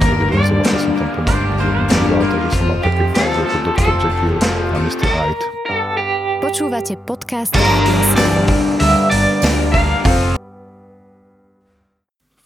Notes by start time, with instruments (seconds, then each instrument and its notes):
Already playing: overdriven electric guitar G3 A#3 D4
0.00 fingered electric bass G1, twelve-string acoustic guitar G2 D3 G3 A#3 D4 A#4, clean electric guitar A#4, kick, closed hi-hat
0.32 fingered electric bass G2, overdriven electric guitar D3, twelve-string acoustic guitar G3 A#3 D4 A#4, clean electric guitar D5
0.64 twelve-string acoustic guitar G2 D3 G3 A#3 D4 A#4, snare, closed hi-hat
0.95 twelve-string acoustic guitar G3 A#3 D4 A#4
1.27 fingered electric bass G1, twelve-string acoustic guitar G3 A#3 D4 A#4, pedal steel guitar C5, kick, closed hi-hat
1.44 pedal steel guitar G4
1.58 twelve-string acoustic guitar G3 A#3 D4 A#4, pedal steel guitar C5
1.75 pedal steel guitar C5
1.88 twelve-string acoustic guitar G2 D3 G3 A#3 D4 A#4, pedal steel guitar G4, snare, closed hi-hat
2.21 twelve-string acoustic guitar G3 A#3 D4 A#4, pedal steel guitar F4
2.51 fingered electric bass F1, overdriven electric guitar F2, twelve-string acoustic guitar F3 C4 F4 A4, clean electric guitar F4, kick, closed hi-hat
2.83 fingered electric bass F2, overdriven electric guitar C3, twelve-string acoustic guitar C4 F4 A4, clean electric guitar G4
3.14 twelve-string acoustic guitar F3 C4 F4 A4, clean electric guitar A4, snare, closed hi-hat
3.32 snare
3.45 overdriven electric guitar A3, twelve-string acoustic guitar F4 A4, clean electric guitar A4, snare
3.50 twelve-string acoustic guitar C4
3.77 fingered electric bass F1, twelve-string acoustic guitar F3 C4 F4, clean electric guitar A4, kick, closed hi-hat
3.81 twelve-string acoustic guitar A4
4.09 overdriven electric guitar A3, twelve-string acoustic guitar F4 A4
4.13 twelve-string acoustic guitar C4
4.41 twelve-string acoustic guitar F3 C4 F4 A4, snare, closed hi-hat
4.66 clean electric guitar G4
4.70 overdriven electric guitar A3
4.75 twelve-string acoustic guitar C4 F4 A4
5.02 clean electric guitar A4, kick, crash
5.13 clean electric guitar A#4
5.66 clean electric guitar A4
5.97 clean electric guitar G4
7.53 fingered electric bass G1, twelve-string acoustic guitar G2 D3 G3 A#3 D4 A#4, reed electric piano D4 G4 A#4 D5, clean electric guitar A#4, kick, crash
7.85 twelve-string acoustic guitar G3 A#3 D4 A#4, open hi-hat
8.16 twelve-string acoustic guitar G2 D3 G3 A#3 D4 A#4, clean electric guitar D5, snare, open hi-hat, tambourine
8.47 twelve-string acoustic guitar G3 A#3 D4 A#4, kick, open hi-hat
8.80 fingered electric bass D2, twelve-string acoustic guitar G3 A#3 D4 A#4, clean electric guitar E5, open hi-hat
9.10 fingered electric bass G1, twelve-string acoustic guitar D4 A#4, clean electric guitar D5, open hi-hat
9.15 twelve-string acoustic guitar G3 A#3
9.42 fingered electric bass D2, twelve-string acoustic guitar G2 D3 G3 A#3 D4 A#4, snare, open hi-hat, tambourine
9.72 overdriven electric guitar D3, twelve-string acoustic guitar G3 A#3 D4 A#4, clean electric guitar F5, kick, open hi-hat
9.77 overdriven electric guitar G2
10.04 fingered electric bass F1, twelve-string acoustic guitar F3 C4 F4 A4, reed electric piano C4 F4 A4 C5, kick, open hi-hat